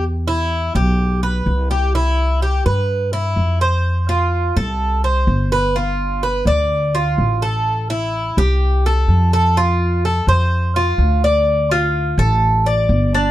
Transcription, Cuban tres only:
\new Staff \with { instrumentName = "Cuban tres" } { \time 4/4 \key e \phrygian \tempo 4 = 126 r8 e'4 g'4 b'4 g'8 | e'4 g'8 b'4 e'4 c''8~ | c''8 f'4 a'4 c''4 b'8 | f'4 b'8 d''4 f'4 a'8~ |
a'8 e'4 g'4 a'4 a'8 | f'4 a'8 c''4 f'4 d''8~ | d''8 f'4 a'4 d''4 d'8 | }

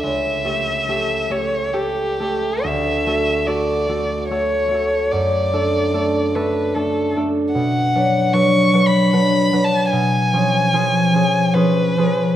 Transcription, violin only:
\new Staff \with { instrumentName = "Violin" } { \time 3/4 \key d \major \tempo 4 = 74 e''4. cis''8 g'4 | e''4 d''4 cis''4 | d''4. b'8 a'8 r8 | \key b \minor fis''4 \tuplet 3/2 { cis'''4 b''8~ b''4 a''8 } |
gis''2 b'4 | }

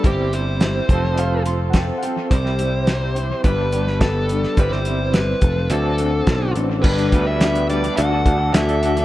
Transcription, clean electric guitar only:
\new Staff \with { instrumentName = "Clean electric guitar" } { \time 4/4 \key c \major \tempo 4 = 106 <g c' e' g'>4. <f c' f' a'>2~ <f c' f' a'>8 | <c g c' e' g'>2 <g, d g b d' g'>2 | <g c' e' g'>4. r8 <d c' fis' a'>2 | \key g \major <g b d' b'>8 <g b d' b'>16 <b d' b'>16 <g b d' b'>8 <g b d' b'>16 <b d' b'>16 <d d' fis' a'>16 <d' fis' a'>8 <d' fis' a'>16 <d d' fis' a'>16 <d' fis' a'>16 <d d' fis' a'>16 <d' fis' a'>16 | }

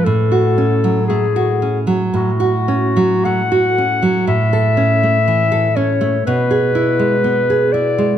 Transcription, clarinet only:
\new Staff \with { instrumentName = "Clarinet" } { \time 4/4 \key fis \minor \tempo 4 = 60 a'4 gis'8 r8 fis'4 fis''4 | e''4. cis''8 b'4. d''8 | }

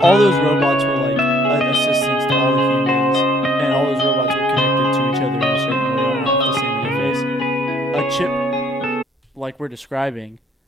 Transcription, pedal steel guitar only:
\new Staff \with { instrumentName = "Pedal steel guitar" } { \time 4/4 \key cis \minor \tempo 4 = 106 b'4 cis''4 e''8. dis''16 dis''8 gis'8 | bis'4 bis'4 dis''4. gis'8 | bis'4 r8 dis''8 bis'4 r8 gis'8 | b'4 b'4 cis''4. a'8 | }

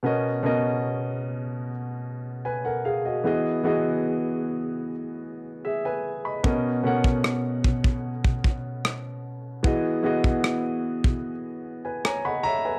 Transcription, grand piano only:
\new Staff \with { instrumentName = "Grand piano" } { \time 4/4 \key b \lydian \tempo 4 = 75 << { <b, b cis' ais' dis''>8 <b, b cis' ais' dis''>4. r2 | <e b fis' gis' dis''>8 <e b fis' gis' dis''>4. r2 | <b, b cis' ais' dis''>8 <b, b cis' ais' fis''>4. r2 | <e b fis' gis' dis''>8 <e b fis' gis' dis''>4. r4. ais''8 | } \\ { r2. <b' gis''>16 <ais' fis''>16 <gis' eis''>16 <fis' dis''>16~ | <fis' dis''>16 r2 r8. <gis' e''>16 <b' gis''>8 <dis'' b''>16~ | <dis'' b''>16 r2. r8. | r2 r8. <b' gis''>16 <cis'' gis'' ais''>16 <dis'' fis'' b''>16 <cis'' e''>16 <b' gis''>16 | } >> }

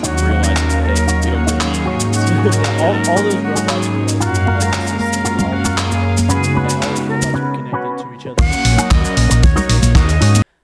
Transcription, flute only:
\new Staff \with { instrumentName = "Flute" } { \time 4/4 \key ees \minor \tempo 4 = 115 ges'8. bes'8. bes'4 ges'8 aes'8. r16 | ges'8. bes'8. bes'4 ges'8 aes'8. r16 | ges'8. bes'8. bes'4 ges'8 aes'8. r16 | aes'8. r8. bes'8 r2 |
ges''4 ees''4 des''4 ees''4 | }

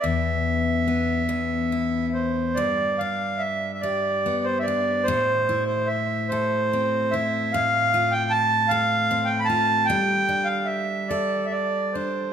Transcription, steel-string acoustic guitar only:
\new Staff \with { instrumentName = "Steel-string acoustic guitar" } { \time 6/8 \key g \mixolydian \tempo 4. = 48 e,4 b8 e,8 e'4 | g,8 d'4 g'8 b8 d'8 | a,8 e'4 a'8 c'8 e'8 | a,8 f'4 a'8 c'8 f'8 |
g8 d'4 a'4 d'8 | }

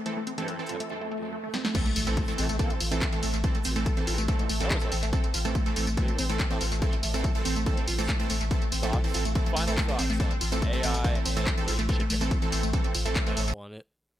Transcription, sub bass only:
\new Staff \with { instrumentName = "Sub bass" } { \clef bass \time 4/4 \key a \minor \tempo 4 = 142 r1 | r8 a,,16 a,,16 r8 a,,16 a,,16 r8 a,,16 a,,16 r8 a,,16 a,,16 | r8 a,,16 a,,16 r8 a,,16 a,,16 r8 a,,16 a,,16 r8 a,,16 a,,16 | r8 a,,16 a,,16 r8 a,,16 a,,16 r8 a,,16 a,,16 r8 a,,16 a,,16 |
r8 a,,16 a,,16 r8 a,,16 a,,16 r8 a,,16 a,,16 r8 a,,16 a,,16 | r8 a,,16 a,,16 r8 a,,16 a,,16 r8 a,,16 a,,16 r8 a,,16 a,,16 | r8 a,,16 a,,16 r8 a,,16 a,,16 r8 a,,16 a,,16 r8 a,,16 a,,16 | r8 a,,16 a,,16 r8 a,,16 a,,16 r8 a,,16 a,,16 r8 a,,16 a,,16 | }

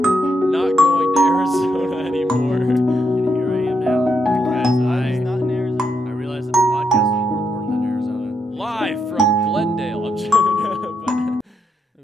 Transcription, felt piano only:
\new Staff \with { instrumentName = "Felt piano" } { \time 6/8 \key b \major \tempo 4. = 53 << { r2. | r2 dis''16 fis''16 gis''8 | r2. | r2. |
r2. | } \\ { fis16 cis'16 fis'16 ais'16 cis'16 ais'16 cis'16 fis''16 fis'16 ais'16 cis'16 ais'16 | b,16 fis16 b16 dis'16 fis16 dis'16 fis16 fis''16 b16 dis'16 fis16 dis'16 | b,8 fis8 dis'4. fis'8 | gis,8 dis8 b4. dis'8 |
gis,8 e8 gis4. b8 | } >> }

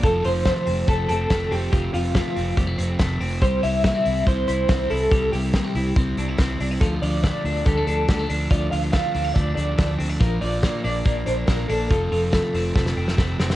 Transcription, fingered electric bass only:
\new Staff \with { instrumentName = "Fingered electric bass" } { \clef bass \time 4/4 \key f \major \tempo 4 = 141 f,,8 f,,8. r16 f,,8 f,,8 f,,8 f,,8 f,,8 | f,,8 f,,8. r16 f,,8 f,,8 f,,8 f,,8 f,,8 | c,8 c,8. r16 c,8 c,8 c,8 c,8 c,8 | c,8 c,8. r16 c,8 c,8 c,8 c,8 c,8 |
d,8 d,8. r16 d,8 d,8 d,8 d,8 d,8 | d,8 d,8. r16 d,8 d,8 d,8 d,8 d,8 | bes,,8 bes,,8. r16 bes,,8 bes,,8 bes,,8 bes,,8 bes,,8 | f,,8 f,,8. r16 f,,8 f,,8 f,,8 f,,8 f,,8 | }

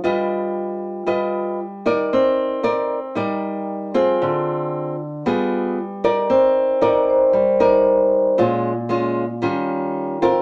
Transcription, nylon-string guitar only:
\new Staff \with { instrumentName = "Nylon-string guitar" } { \time 4/4 \key c \minor \tempo 4 = 115 << { <f' b' dis''>2 <f' b' dis''>4 r8 <dis' ais' d''>8~ | <dis' ais' d''>4 <ees' bes' d''>8 r8 <ees' bes' d''>4. <c' f' aes'>8~ | <c' f' aes'>4. r8 <b f' aes'>4 r8 <ees' bes' d''>8~ | <ees' bes' d''>4 <ees' bes' d''>4 r8 <ees' bes' d''>4. |
<aes des' f'>8 r8 <aes des' f'>8 r8 <g des' f'>4. <c' f' bes'>8 | } \\ { g2 g2 | c'2 g2 | d2 g2 | c'2 g2 |
bes,2 ees2 | } >> }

